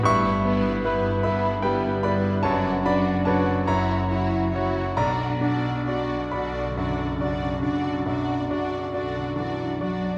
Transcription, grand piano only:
\new Staff \with { instrumentName = "Grand piano" } { \time 12/8 \key b \minor \tempo 4. = 46 << { <e'' cis'''>4. <e'' b''>8 <b' g''>8 <d'' b''>8 <cis'' a''>8 <d'' b''>8 <cis'' a''>8 <cis'' ais''>4. | <d'' ais''>4. b''1 r8 | } \\ { g,8 b8 <e' b'>8 <e' b'>8 g8 <e' b'>8 fis,8 d'8 <fis' b'>8 fis,8 e'8 <fis' cis''>8 | b,,8 d'8 <fis' d''>8 <fis' d''>8 fis,8 <fis' d''>8 d'8 fis,8 <fis' d''>8 <fis' d''>8 d'8 <fis' d''>8 | } >> }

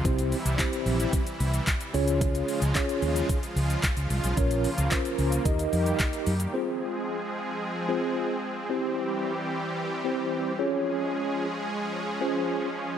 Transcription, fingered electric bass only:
\new Staff \with { instrumentName = "Fingered electric bass" } { \clef bass \time 4/4 \key f \minor \tempo 4 = 111 c,8. c,16 r8 bes,,8 r8 c,8 r8 des,8~ | des,8. des,16 r8 ees,8 r8 des,8 r16 des,16 c,16 b,,16 | bes,,8. des,16 r8 des,8 ees,8 f,8 r8 ges,8 | r1 |
r1 | r1 | }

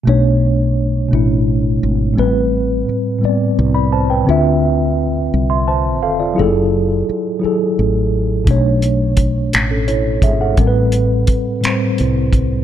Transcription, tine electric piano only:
\new Staff \with { instrumentName = "Tine electric piano" } { \time 6/8 \key a \major \tempo 4. = 57 << { r2. | r2 r16 <d'' b''>16 <c'' a''>16 <b' g''>16~ | <b' g''>16 r4. <e'' c'''>16 <c'' a''>8 <a' f''>16 <f' d''>16~ | <f' d''>16 r2 r8. |
r4. r16 <cis' a'>16 <e' cis''>8 <gis' e''>16 <a' fis''>16~ | <a' fis''>16 r2 r8. | } \\ { <b, a d' cis''>4~ <b, a d' cis''>16 r16 <b, a d' e'>4~ <b, a d' e'>16 r16 | <a, g c' b'>4~ <a, g c' b'>16 r16 <a, g b c' d''>4~ <a, g b c' d''>16 r16 | <d c' f' e''>4~ <d c' f' e''>16 r4. r16 | <fis e' gis' a'>4~ <fis e' gis' a'>16 r16 <fis e' gis' a'>4~ <fis e' gis' a'>16 r16 |
<b, a d' cis''>4~ <b, a d' cis''>16 r4. r16 | <a, g c' ais' b'>4~ <a, g c' ais' b'>16 r16 <a, g c' c''>4~ <a, g c' c''>16 r16 | } >> }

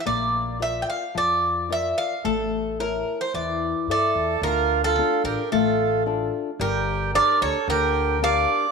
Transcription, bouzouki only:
\new Staff \with { instrumentName = "Bouzouki" } { \time 4/4 \key a \phrygian \tempo 4 = 110 d''4 e''16. g''32 f''8 d''4 e''8 f''8 | a'4 bes'8. c''16 d''4 d''4 | \key d \minor bes'8. a'8. bes'8 a'4 r4 | bes'4 d''8 cis''8 bes'4 f''4 | }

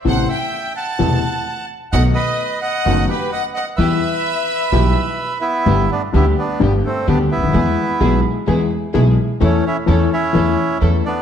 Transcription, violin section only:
\new Staff \with { instrumentName = "Violin section" } { \time 4/4 \key e \minor \tempo 4 = 128 fis''8 g''4 a''2 r8 | fis''8 dis''4 fis''4 b'8 fis''8 fis''8 | e''2.~ e''8 r8 | \key g \major r1 |
r1 | r1 | }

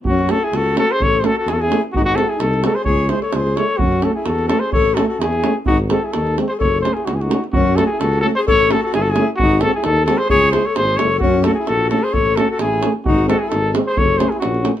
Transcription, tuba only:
\new Staff \with { instrumentName = "Tuba" } { \clef bass \time 2/4 \tempo 4 = 129 fis,4 cis,4 | a,,4 e,4 | gis,,4 bis,,4 | cis,4 cis,4 |
fis,4 e,4 | a,,4 e,4 | gis,,4 dis,4 | fis,,4 cis,4 |
fis,4 cis,4 | a,,4 g,,4 | gis,,4 dis,4 | cis,4 gis,,8 fis,,8 |
fis,4 ais,,4 | a,,4 a,,4 | gis,,4 gis,,4 | fis,,4 ais,,4 | }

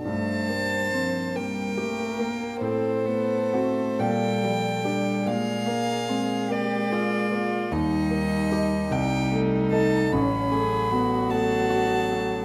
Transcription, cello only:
\new Staff \with { instrumentName = "Cello" } { \clef bass \time 6/8 \key g \minor \tempo 4. = 49 a8 g8 f8 g8 a8 bes8 | c'8 b8 a8 g8 f8 g8 | aes8 bes8 aes2 | g4. g4. |
\key fis \minor fis2. | }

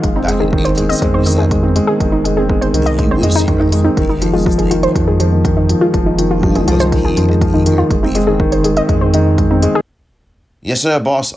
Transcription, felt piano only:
\new Staff \with { instrumentName = "Felt piano" } { \clef bass \time 4/4 \key aes \major \tempo 4 = 122 aes16 c'16 aes16 ees16 ees16 r16 aes16 c'16 aes16 ees16 ees16 r16 aes16 c'16 aes16 ees16 | ees16 r16 aes16 c'16 aes16 ees16 ees16 r16 aes16 c'16 aes16 ees16 ees16 r16 aes16 c'16 | ees16 r16 f16 aes16 f16 ees16 ees16 r16 f16 aes16 f16 ees16 ees16 r16 f16 aes16 | f16 ees16 ees16 r16 f16 aes16 f16 ees16 ees16 r16 f16 aes16 f16 ees16 ees16 r16 |
aes16 c'16 aes16 ees16 ees16 r16 aes16 c'16 aes16 ees16 ees16 r16 aes16 c'16 aes16 ees16 | }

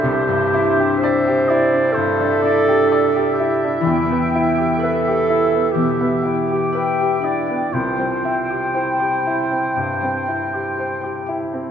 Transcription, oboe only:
\new Staff \with { instrumentName = "Oboe" } { \time 4/4 \key c \major \tempo 4 = 61 c''4 e''8 d''8 c''8 d''8 e''4~ | e''2~ e''8 r8 e''8 d''8 | c''2.~ c''8 r8 | }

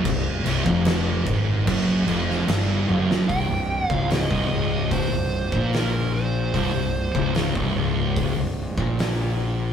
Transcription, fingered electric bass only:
\new Staff \with { instrumentName = "Fingered electric bass" } { \clef bass \time 4/4 \key c \phrygian \tempo 4 = 74 c,,8 c,,16 f,,8. aes,,8 fis,,8 f,,8 g,,8 fis,,8 | c,,16 c,,8 des,,8 c,,16 des,,8. c,,8 bes,,4~ bes,,16 | c,,16 c,,8 des,,8 c,,16 des,,8. c,,8 bes,,4~ bes,,16 | }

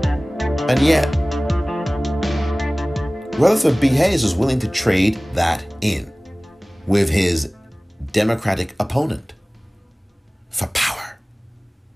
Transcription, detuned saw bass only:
\new Staff \with { instrumentName = "Detuned saw bass" } { \clef bass \time 4/4 \key d \dorian \tempo 4 = 82 d,8 d,8 d,8 d,8 d,8 d,8 d,8 d,8 | d,8 d,8 d,8 d,8 d,8 d,8 d,8 d,8 | f,8 f,8 f,8 f,8 f,8 f,8 f,8 f,8 | f,8 f,8 f,8 f,8 f,8 f,8 f,,8 f,8 | }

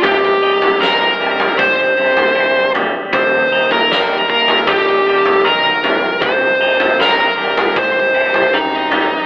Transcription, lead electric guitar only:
\new Staff \with { instrumentName = "Lead electric guitar" } { \time 4/4 \key c \minor \tempo 4 = 78 g'4 bes'4 c''4. r8 | c''8. bes'8. bes'8 g'4 bes'4 | c''4 bes'4 c''4 ees'4 | }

